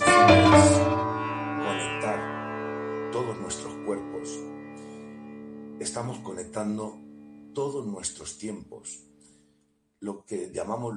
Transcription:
0.00 2.03 D2 medium
0.00 0.20 A2 medium
0.00 1.03 D3 medium
0.00 0.18 D5 soft
0.07 0.31 F4 loud
0.07 tabla ke medium
0.19 0.53 A2 medium
0.19 0.40 D5 soft
0.28 0.44 D#4 loud
0.28 tabla tin medium
0.28 tabla ge medium
0.45 0.51 D#4 medium
0.52 7.68 A2 medium
0.52 3.77 D4 medium
0.52 tabla na loud
0.52 tabla ge loud
1.03 1.56 D3 medium
1.56 8.71 D3 medium
2.03 9.18 D2 medium

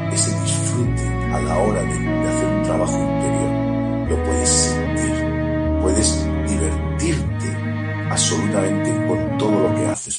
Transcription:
0.00 0.06 G#2 medium
0.00 0.82 G#2 medium
0.00 0.42 C#3 medium
0.00 0.83 E3 medium
0.00 0.88 E3 medium
0.00 4.02 C#4 medium
0.00 0.83 E4 loud
0.00 0.83 D#5 medium
0.06 0.83 G#2 medium
0.47 0.85 C#3 medium
0.86 4.02 A#1 medium
0.86 4.03 A#2 medium
0.86 3.25 A#2 medium
0.86 4.03 E3 medium
0.86 2.82 F#3 medium
0.86 2.82 F#4 loud
1.26 2.05 A#3 medium
1.66 2.45 E3 medium
2.06 2.85 A#3 medium
2.06 2.83 D#4 loud
2.46 4.02 E3 medium
2.86 4.03 E3 medium
2.86 3.65 A#3 medium
2.86 4.03 C#4 loud
2.86 4.04 E4 medium
3.26 4.04 A#2 medium
3.66 4.05 A#3 medium
4.05 7.23 D#2 medium
4.05 5.62 D#2 medium
4.05 5.64 B2 medium
4.05 5.64 D#3 medium
4.05 5.63 D#3 medium
4.05 5.64 G#3 medium
4.05 4.89 B3 medium
4.05 5.63 D#4 loud
4.46 5.25 D#3 medium
4.86 5.63 B2 medium
4.86 6.87 D#4 medium
5.26 5.65 D#3 medium
5.65 7.22 D#2 medium
5.65 7.24 A#2 medium
5.65 7.23 C#3 medium
5.65 7.24 G3 medium
5.65 7.22 C#4 medium
6.06 6.84 D#3 medium
6.46 7.23 G3 medium
6.85 7.24 D#3 medium
7.25 9.94 G#2 medium
7.25 9.65 G#2 medium
7.25 9.22 D#3 medium
7.25 9.94 A#3 medium
7.25 9.22 D#4 medium
7.65 8.45 A#3 medium
8.06 9.62 D#3 medium
8.46 9.25 A#3 medium
8.46 9.30 D#4 medium
8.86 9.94 A#2 medium
9.26 9.94 C#3 medium
9.26 9.94 A#3 medium
9.26 9.94 C#4 medium
9.26 9.47 C#4 medium
9.48 9.94 D#4 loud
9.66 9.94 G#2 medium

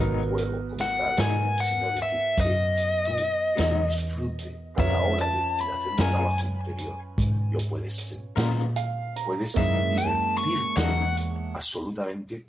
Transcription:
0.00 1.15 G#1 medium
0.00 0.22 G#2 medium
0.00 0.22 F#3 medium
0.00 0.23 B3 medium
0.00 4.73 B3 medium
0.00 0.23 D#4 medium
0.00 4.73 F#4 soft
0.00 4.74 A#4 medium
0.38 closed hi-hat medium
0.78 1.18 F#5 medium
0.78 snare soft
0.78 closed hi-hat soft
1.17 2.35 G#2 medium
1.17 1.43 G#2 soft
1.17 1.43 F#3 soft
1.17 1.42 B3 soft
1.17 1.42 D#4 soft
1.17 1.58 G#5 medium
1.17 snare medium
1.17 closed hi-hat medium
1.58 1.98 F#5 medium
1.58 closed hi-hat medium
1.96 closed hi-hat medium
2.02 2.39 E5 medium
2.38 3.54 F#2 medium
2.38 3.95 D#5 medium
2.38 kick medium
2.38 closed hi-hat medium
2.77 closed hi-hat medium
3.17 closed hi-hat medium
3.57 4.75 E2 medium
3.57 3.82 G#2 soft
3.57 3.82 F#3 medium
3.57 3.81 B3 medium
3.57 3.81 D#4 medium
3.57 snare medium
3.57 closed hi-hat medium
3.98 closed hi-hat medium
4.39 closed hi-hat soft
4.76 5.94 F2 medium
4.76 5.02 C#3 medium
4.76 5.02 B3 medium
4.76 9.53 C#4 soft
4.76 9.53 F4 soft
4.76 5.03 F4 medium
4.76 5.03 A#4 medium
4.76 9.52 B4 soft
4.76 9.54 C#5 medium
4.76 5.17 E5 medium
4.76 kick medium
4.76 closed hi-hat medium
5.18 5.58 A5 medium
5.18 closed hi-hat soft
5.58 5.98 B5 medium
5.58 closed hi-hat soft
5.97 7.14 F#2 medium
5.97 6.22 C#3 soft
5.97 6.22 B3 soft
5.97 6.22 F4 soft
5.97 6.21 A#4 medium
5.97 6.38 G#5 medium
5.97 snare loud
5.97 closed hi-hat medium
6.38 closed hi-hat soft
6.78 closed hi-hat medium
7.18 8.34 G#2 medium
7.18 kick medium
7.18 closed hi-hat medium
7.59 closed hi-hat medium
7.98 closed hi-hat soft
8.36 9.53 A#2 medium
8.36 8.61 C#3 soft
8.36 8.61 B3 medium
8.36 8.61 F4 medium
8.36 8.60 A#4 medium
8.36 snare medium
8.36 closed hi-hat medium
8.76 9.14 F5 medium
8.76 closed hi-hat medium
9.16 9.54 A#5 medium
9.16 closed hi-hat medium
9.54 9.80 F#2 medium
9.54 10.73 F#2 medium
9.54 9.81 E3 medium
9.54 11.57 G#3 medium
9.54 11.57 A#3 soft
9.54 9.81 A#3 medium
9.54 11.57 C#4 soft
9.54 9.81 D#4 medium
9.54 11.57 E4 soft
9.54 9.96 E5 medium
9.54 kick medium
9.54 closed hi-hat medium
9.97 10.36 A5 medium
9.97 closed hi-hat medium
10.37 10.76 C#6 medium
10.37 closed hi-hat soft
10.77 11.57 E2 medium
10.77 11.02 F#2 soft
10.77 11.01 E3 soft
10.77 11.01 A#3 medium
10.77 11.00 D#4 medium
10.77 11.15 F#5 medium
10.77 snare medium
10.77 closed hi-hat medium
11.17 closed hi-hat medium

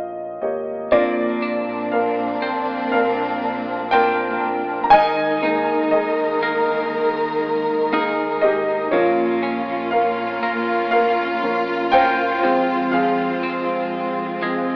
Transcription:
0.00 0.39 A#1 medium
0.00 0.38 A#3 soft
0.00 0.89 F4 soft
0.00 0.41 C#5 soft
0.00 0.39 D#5 medium
0.00 0.95 F5 medium
0.00 0.94 G5 soft
0.00 0.95 A#5 medium
0.42 0.89 G#1 medium
0.42 0.90 A#3 soft
0.42 0.54 G4 soft
0.42 0.89 C#5 medium
0.42 0.53 D#5 medium
0.92 1.64 A#1 loud
0.92 4.93 A#2 medium
0.92 1.59 A#3 medium
0.92 4.89 A#3 medium
0.92 4.88 C4 medium
0.92 1.59 C4 soft
0.92 4.89 D4 medium
0.92 1.60 D4 medium
0.92 1.89 F4 medium
0.92 1.88 D5 medium
1.42 3.92 D4 medium
1.68 2.39 A#1 medium
1.92 2.89 A#4 medium
1.92 2.90 F5 medium
2.42 2.89 A#1 loud
2.42 3.91 C4 medium
2.92 4.39 A#1 loud
2.92 3.89 A#4 medium
2.92 3.95 F5 medium
3.91 5.03 C4 medium
3.91 5.03 D4 medium
3.91 5.03 F4 medium
3.91 4.82 A#4 medium
3.91 4.88 G5 loud
4.43 4.89 A#1 medium
4.84 4.92 A#5 medium
4.90 5.64 D#1 loud
4.90 8.88 D#3 medium
4.90 8.93 D#3 medium
4.90 8.89 G#3 medium
4.90 8.89 D#4 medium
4.90 8.89 A#4 medium
4.90 5.89 D#5 medium
4.90 5.95 G#5 loud
5.42 6.88 G#3 medium
5.42 6.89 A#3 soft
5.42 7.92 D#4 medium
5.42 6.89 D#4 medium
5.67 6.39 D#1 medium
5.91 7.89 G#4 medium
5.91 7.88 D#5 medium
6.43 6.89 D#1 loud
6.43 7.92 A#3 medium
6.93 8.39 D#1 loud
7.92 8.38 G#3 soft
7.92 8.39 A#3 soft
7.92 10.42 A#3 medium
7.92 8.39 D#4 medium
7.92 9.03 D#4 medium
7.92 9.03 G#4 medium
8.41 8.89 G#1 medium
8.41 8.90 G4 medium
8.41 8.94 D#5 medium
8.91 9.64 A#1 loud
8.91 12.43 A#2 medium
8.91 10.38 F3 medium
8.91 10.39 A#3 medium
8.91 12.40 A#3 medium
8.91 10.39 C#4 medium
8.91 12.40 C#4 medium
8.91 9.89 F4 medium
8.91 14.75 F4 medium
8.91 9.88 C#5 medium
9.43 11.92 C#4 medium
9.68 10.39 A#1 medium
9.91 10.89 A#4 medium
9.91 10.89 F5 medium
10.43 10.89 A#1 loud
10.43 11.92 A#3 medium
10.91 12.39 A#1 loud
10.91 11.89 A#4 medium
10.91 11.95 F5 loud
11.43 11.89 F3 soft
11.43 11.89 A#3 soft
11.43 11.89 C#4 medium
11.92 12.53 A#3 medium
11.92 12.53 C#4 medium
11.92 14.75 F4 medium
11.92 12.89 C5 medium
11.92 12.95 G5 loud
12.42 13.64 F1 medium
12.42 12.92 F2 medium
12.42 13.09 F3 medium
12.42 13.10 G#3 medium
12.42 14.75 G#3 medium
12.42 14.75 C4 medium
12.42 13.10 C4 medium
12.92 14.75 F2 medium
12.92 14.75 G#4 medium
12.92 14.75 F5 medium
13.43 14.75 C4 medium
13.68 14.39 F1 medium
14.42 14.75 F1 loud
14.42 14.75 F3 soft
14.42 14.75 G#3 medium
14.42 14.75 G#3 soft
14.42 14.75 C4 medium

